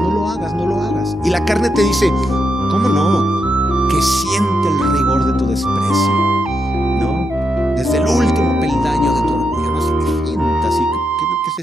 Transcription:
Already playing: D#2 A#5
0.07 D#4
0.35 G#1 G#5
0.62 F4
0.90 D#4
1.18 D#2 G#5
1.46 F4
1.74 C2 D4 C6
2.02 C4
2.30 C4 D6
2.57 G2
2.85 D4
3.13 E4
3.41 C2 E6
3.68 F4 D6
3.96 E4
4.25 G2 C6
4.52 F4
4.79 C2 D4 E6
5.07 C4
5.35 C4
5.63 G2 D6
5.90 D4 C6
6.18 E4
6.46 C2 G5
6.74 F4
7.01 E4
7.30 C2 E5
7.57 F4
7.85 D#2 D4 D#5
8.12 C4 G5
8.41 C4
8.69 A#1 A#5
8.96 D4
9.24 D#4
9.52 D#2 C6
9.80 F4
10.07 D#4
10.35 D#2 A#5
10.63 F4
10.92 C6

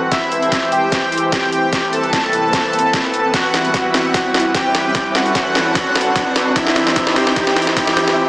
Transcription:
Already playing: E3 C4 A4 B4 A5, riser
0.12 E4 G4 C5 E5, kick, snare, closed hi-hat
0.32 C5, closed hi-hat
0.42 closed hi-hat
0.52 kick, snare, closed hi-hat
0.62 G5
0.72 G4 G5, closed hi-hat
0.92 kick, snare, closed hi-hat
1.12 closed hi-hat
1.18 closed hi-hat
1.32 G4 G5, kick, snare, closed hi-hat
1.52 closed hi-hat
1.73 C2 C4 A4 B4, kick, snare, closed hi-hat
1.84 B4
1.93 A4 A5, closed hi-hat
2.03 closed hi-hat
2.13 kick, snare, closed hi-hat
2.27 A5
2.33 closed hi-hat
2.53 kick, snare, closed hi-hat
2.73 closed hi-hat
2.79 closed hi-hat
2.93 kick, snare, closed hi-hat
3.14 closed hi-hat
3.34 G3 E4 F#4 F#5, kick, snare, closed hi-hat
3.47 G3 E5
3.54 snare, closed hi-hat
3.65 closed hi-hat
3.74 kick, snare, closed hi-hat
3.94 F#4 F#5, snare, closed hi-hat
4.14 kick, snare, closed hi-hat
4.34 snare, closed hi-hat
4.40 closed hi-hat
4.55 G4 G5, kick, snare, closed hi-hat
4.75 snare, closed hi-hat
4.95 C4 A4, kick, snare, closed hi-hat
5.15 F#4 F#5, snare, closed hi-hat
5.21 B4
5.26 closed hi-hat
5.35 kick, snare, closed hi-hat
5.41 A5
5.55 snare, closed hi-hat
5.75 kick, snare, closed hi-hat
5.96 snare, closed hi-hat
6.01 closed hi-hat
6.16 kick, snare, closed hi-hat
6.36 snare, closed hi-hat
6.56 E3 E4 G4 C5 E5, kick, snare, closed hi-hat
6.67 C5, snare
6.76 snare, closed hi-hat
6.87 snare, closed hi-hat
6.96 kick, snare, closed hi-hat
7.07 snare
7.12 G5, snare, closed hi-hat
7.16 G4 G5
7.27 snare
7.36 kick, snare, closed hi-hat
7.47 snare
7.57 snare, closed hi-hat
7.62 closed hi-hat
7.67 snare
7.77 G4 G5, kick, snare, closed hi-hat
7.87 snare
7.97 snare, closed hi-hat
8.08 snare
8.17 C2 A4 B4

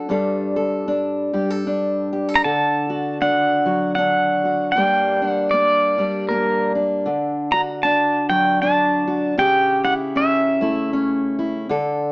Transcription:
Already playing: A4
0.09 G2 G3 D4 A4
0.56 A4
0.88 D4
1.33 G3 G4
1.50 A4
1.67 D4
2.13 G4
2.29 A4
2.35 A#5
2.44 D3 A4 A5
2.90 F#4
3.21 D4 F#5
3.66 F#3 F#4
3.95 D4 F#5
4.45 F#4
4.72 G2 G5
4.76 G3 A#3 D4
5.22 D4
5.28 F#5
5.51 A#3 D5
5.98 G3 D4
6.29 A#3 A#4
6.75 D4
7.06 D3
7.52 F#4 A#5
7.83 D4 A5
8.30 F#3 G5
8.62 D4 A5
9.08 F#4
9.38 C#3 G4 G5
9.84 E4 F#5
10.16 C#4 E5
10.61 A3 E4
10.93 C#4
11.39 E4
11.69 D3 A4

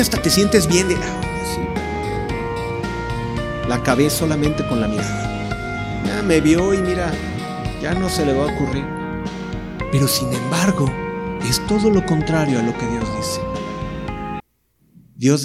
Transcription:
Already playing: D2 G#2 D#3 G#3 B3 D#4 F#4 G#4
0.03 floor tom
0.16 D#2 A#2 D#3 F#3 F#4 D#5, kick, floor tom, tambourine
0.42 D#2 D#4, tambourine
0.54 D5, floor tom
0.69 D#2 B4, snare, tambourine
0.96 D#3 F#4, kick, tambourine
1.23 D#2 D#4 A#4, kick, tambourine
1.50 D#2 F#4
1.63 floor tom
1.76 D#2 D#4 G#4, snare, tambourine
2.02 G#1 A#3, tambourine
2.16 floor tom
2.29 A#1 A#2 D3 F3 A#3 F4 A#4, kick, floor tom, tambourine
2.56 A#1 D4, tambourine
2.70 floor tom
2.83 A#1 A#3 A#4, snare, tambourine
3.10 A#2 F4, kick, tambourine
3.23 floor tom
3.36 A#1 D4 D5, kick, tambourine
3.63 A#1 F4, kick
3.77 floor tom
3.90 A#1 D4, snare, tambourine
4.17 F#1 A#3, tambourine
4.31 floor tom
4.44 G#1 G#2 D#3 G#3 B3 F#4 G#4 D#5, kick, floor tom, tambourine
4.71 G#1 D#4, tambourine
4.84 floor tom
4.97 G#1 B3 F5, snare, tambourine
5.24 G#2 G#4, kick, tambourine
5.51 G#1 D#4 F5, kick, tambourine
5.78 G#1 G#4
5.92 floor tom
6.04 G#1 D#4, snare, tambourine
6.31 D2 B3, tambourine
6.45 floor tom
6.57 D#2 D#3 F#3 A#3 F#4 D#5, kick, floor tom, tambourine
6.85 D#2 D#4, tambourine
6.98 floor tom
7.11 D#2 A#3, snare, tambourine
7.38 D#3 F#4, tambourine
7.65 D#2 D#4, kick, tambourine
7.92 D#2 F#4, kick
7.96 F#4
8.06 floor tom
8.18 D#2 D#4, snare, tambourine
8.46 D2 A#3 G#4, tambourine
8.59 floor tom
8.67 C5
8.72 D#3 F#3 A#3 F#4 A#4, kick, floor tom
9.00 D#4
9.13 floor tom
9.25 A#3, snare
9.53 D#4, kick
9.80 A#3 C#5, kick
10.07 D#4
10.20 floor tom
10.33 F#4 C5, snare
10.61 A#3
10.74 floor tom
10.87 D#3 G#3 A#4, kick, floor tom
11.14 D#4
11.27 floor tom
11.40 A#3 A#4, snare
11.67 D#4 G#4, kick
11.80 floor tom
11.94 A#3 F#4, kick
12.21 D#4 G#4, kick
12.34 floor tom
12.47 F#4, snare
12.74 A#3 A#4
12.88 floor tom
13.01 F2 C4 F4 C5, kick, floor tom
13.28 C4
13.42 floor tom
13.54 G#3, snare
13.81 C4, kick
13.95 floor tom
14.08 G#3 G#4, kick
14.35 C4

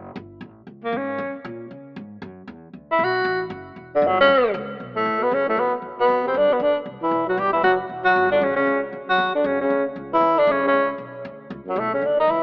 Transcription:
Already playing: F#1
0.16 G1
0.41 A1
0.67 C#2
0.84 A#3
0.93 G#2
0.97 C#4
1.18 F#2
1.34 muted upright bass stroke
1.45 A#2
1.71 C#3
1.96 G#2
2.22 F#2
2.47 E2
2.73 D2
2.91 E4
2.99 B1
3.04 F#4
3.25 A1
3.50 F#1
3.76 E1
3.95 D3
4.02 G1
4.07 F#3
4.21 C#4
4.28 A1
4.54 C#2
4.80 B1
4.95 A2 A3
5.05 D2
5.20 B2 B3, muted upright bass stroke
5.31 F#2 C#3 C#4
5.47 A2 A3
5.57 E2 B2 B3
5.72 muted upright bass stroke
5.82 D2
5.98 B2 B3
6.08 F2
6.23 C3 C4
6.34 G2 D3 D4
6.50 B2 B3, muted upright bass stroke
6.60 D2 D3 D4
6.86 C2
7.00 E3 E4, muted upright bass stroke
7.11 B1
7.27 F#3 F#4
7.38 G1 G3 G4
7.53 E3 E4
7.63 F#1 F#3 F#4
7.89 E1
8.05 F#3 F#4
8.16 G1
8.30 D3 D4
8.41 A1 C#3 C#4
8.56 C#3 C#4
8.66 C#2
8.93 D2
9.08 F#3 F#4
9.18 E2
9.34 D3 D4
9.44 F#2 C#3 C#4
9.60 C#3 C#4
9.70 D2
9.96 C#2
10.13 E3 E4
10.21 E2
10.38 D3 D4
10.47 F#2 C#3 C#4
10.63 C#3 C#4
10.73 C#2
10.98 B1
11.25 D2
11.50 C#2
11.65 F#2 F#3, muted upright bass stroke
11.76 B1 A2 A3
11.92 C#3 C#4
12.02 D#2 D3
12.06 D4
12.17 D#3 D#4
12.27 C#2 E3 E4

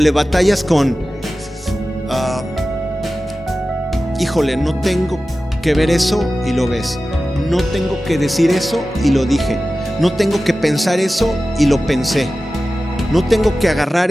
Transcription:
Already playing: C#2 F#3 G#3 B3 D#4 G#4 D#5 G#5 B5
0.30 F#1 F#2 C#3 E3 A3 C#4 F#4 G#4 C#5 E5 F#5, kick, closed hi-hat
0.55 closed hi-hat
0.75 A4, closed hi-hat
1.00 G#1
1.21 E3 A3 C#4 F#4, snare, closed hi-hat
1.66 F#1 G#3 A3 E4 C#5, kick, closed hi-hat
2.11 F#2 C#3 E3 A3 C#4 F#4, closed hi-hat
2.56 F#1 E5, kick, closed hi-hat
3.01 E3 A3 C#4 F#4, snare, closed hi-hat
3.26 snare
3.46 F#1 E3 A3 C#4 F#4 F#5, closed hi-hat
3.69 E5
3.91 B1 B2 E3 G#3 B3 E4 G#4 B4 E5 G#5, kick, closed hi-hat
4.38 closed hi-hat
4.60 C#2
4.82 E3 B3 E4 G#4, snare, closed hi-hat
5.28 B1, closed hi-hat
5.52 kick
5.73 B1 B2 F#3 B3 D#4 F#4 B4 D#5 F#5 D#6, kick, high tom
6.19 B1 B4, mid tom
6.44 mid tom
6.66 F#3 B3 D#4 F#4, mid tom
7.11 C#2 D#4 F#4 C#5, floor tom
7.16 B3
7.36 floor tom
7.58 F#1 F#2 B2 C#3 E3 A3 B3 C#4 F#4 B4 C#5 F#5 A5 E6, kick, crash
8.04 F#2 C#3 E3 A3 C#4 F#4, ride
8.28 A1
8.48 F#2 C#3 E3 A3 C#4 F#4 C#5, snare, ride
8.94 C#2 E3 G#3 A3 C#4 E4 F#4, ride
9.39 F#1 E3 A3 C#4 E5, kick, ride
9.43 F#4
9.85 A2 E3 A3 C#4 F#4, ride
10.08 ride
10.31 snare, ride
10.74 E3 A3 C#4 F#4, ride
10.98 ride
11.18 E1 B2 E3 G#3 B3 E4 G#4 B4 E5 G#5, ride
11.64 E3 B3 E4 G#4, ride
11.87 G#1
12.09 E3 B3 E4 G#4, snare, ride
12.53 B1 G#3 B3 E4 G#4, ride
12.98 E1 E3 B3 E4 G#4, kick, ride
13.42 E4 G#4 B4, kick, ride
13.46 B3

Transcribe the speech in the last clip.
le batallas con, ah, híjole, no tengo que ver eso y lo ves. No tengo que decir eso y lo dije. No tengo que pensar eso y lo pensé. No tengo que agarrar